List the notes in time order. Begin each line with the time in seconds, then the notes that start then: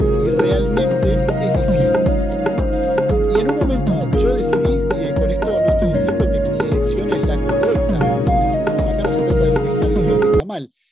Already playing: C3 F#3 G#3 C4 D#4 F4 F#4 A#4 F5
0.00 G#4
0.13 shaker
0.24 A#4, shaker
0.39 cross-stick, low bongo, shaker
0.51 kick, high bongo, shaker
0.66 shaker
0.76 C5, cross-stick, shaker
0.90 low bongo, shaker
1.03 kick, low conga, shaker
1.17 shaker
1.28 D#5, cross-stick, low bongo, shaker
1.43 shaker
1.54 C5, kick, high bongo, shaker
1.68 mid tom, shaker
1.79 C#3 G#3 C#4 D#4 F4 B4, low conga, shaker
1.88 D#5
1.94 cross-stick, shaker
2.06 C#5, kick, low conga, shaker
2.20 shaker
2.31 low bongo, shaker
2.46 cross-stick, shaker
2.58 C5, kick, high bongo, shaker
2.73 shaker
2.83 shaker
2.97 cross-stick, low bongo, shaker
3.09 G#4, kick, low conga, shaker
3.24 shaker
3.35 cross-stick, low bongo, shaker
3.49 cross-stick, shaker
3.60 G#3 C#4 D#4 F4 C5, kick, high tom, high bongo, shaker
3.75 shaker
3.87 mid tom, low conga, shaker
4.01 floor tom, shaker
4.11 F#2 F#3 A#3 C#4 F4 G#4 A#4, kick, low conga, shaker
4.27 shaker
4.38 A#4, shaker
4.53 cross-stick, low bongo, shaker
4.65 kick, high bongo, shaker
4.79 shaker
4.90 C#5, cross-stick, shaker
5.04 low bongo, shaker
5.16 kick, low conga, shaker
5.31 shaker
5.42 D#5, cross-stick, low bongo, shaker
5.57 shaker
5.68 kick, high bongo, shaker
5.82 mid tom, shaker
5.92 A#2 G#3 A#3 C#4 D#4 G#4 A#4 C#5, low conga, shaker
6.08 cross-stick, shaker
6.20 kick, low conga, shaker
6.34 shaker
6.45 shaker
6.60 A#4, cross-stick, low bongo, shaker
6.72 G#4, kick, high bongo, shaker
6.87 shaker
6.97 shaker
7.11 cross-stick, low bongo, shaker
7.23 kick, low conga, shaker
7.38 shaker
7.49 C#5, cross-stick, low bongo, shaker
7.63 cross-stick, shaker
7.75 kick, high bongo, shaker
7.89 mid tom, shaker
7.99 C3 F#3 G#3 C4 F4 F#4 A#4 F5, cross-stick, low conga, shaker
8.15 shaker
8.27 F5, kick, low conga, shaker
8.41 shaker
8.52 D#5, shaker
8.67 cross-stick, low bongo, shaker
8.79 kick, high bongo, shaker
8.93 shaker
9.04 A#4, cross-stick, shaker
9.18 low bongo, shaker
9.30 A#4, kick, low conga, shaker
9.45 shaker
9.56 G#4, cross-stick, low bongo, shaker
9.71 shaker
9.82 kick, high bongo, shaker
9.96 mid tom, shaker
10.06 C#3 G#3 C#4 D#4 F4 G#4 C5, low conga, shaker
10.22 cross-stick, shaker
10.34 kick, low conga, shaker